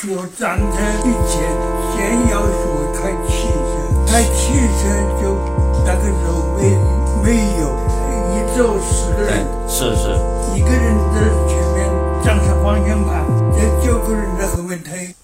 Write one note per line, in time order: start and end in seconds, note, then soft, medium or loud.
0.58 1.18 F1 loud
0.58 10.54 F3 medium
0.58 3.88 E4 medium
0.58 3.88 A4 medium
0.58 10.54 C5 medium
1.20 2.21 F1 loud
2.25 2.45 F1 loud
2.45 3.25 E1 loud
3.29 3.49 F1 loud
3.50 3.90 F1 loud
3.91 4.51 C2 loud
3.91 7.21 D4 medium
3.91 7.21 A#4 medium
4.54 5.54 C2 medium
5.58 5.78 C2 loud
5.79 6.59 C2 loud
6.62 6.82 G2 loud
6.83 7.23 C2 loud
7.25 7.85 G1 loud
7.25 10.55 A#3 medium
7.25 10.55 A4 medium
7.87 8.87 G1 loud
8.91 9.11 G1 loud
9.12 9.92 F1 loud
9.95 10.15 G1 loud
10.16 10.56 G1 loud
10.58 11.18 D2 loud
10.58 14.56 F3 medium
10.58 14.56 E4 medium
10.58 13.88 G4 medium
10.58 14.56 C5 medium
11.20 12.21 D2 medium
12.25 12.45 D2 loud
12.45 13.25 D2 loud
13.29 13.49 A2 loud
13.49 13.89 D2 loud
13.91 14.51 F1 loud
13.91 14.56 A4 medium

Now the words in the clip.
学战车以前先要学开汽车，开汽车就。那个时候没没有，一走十个人，是是，一个人在前面掌上方向盘，在九个人在后面推。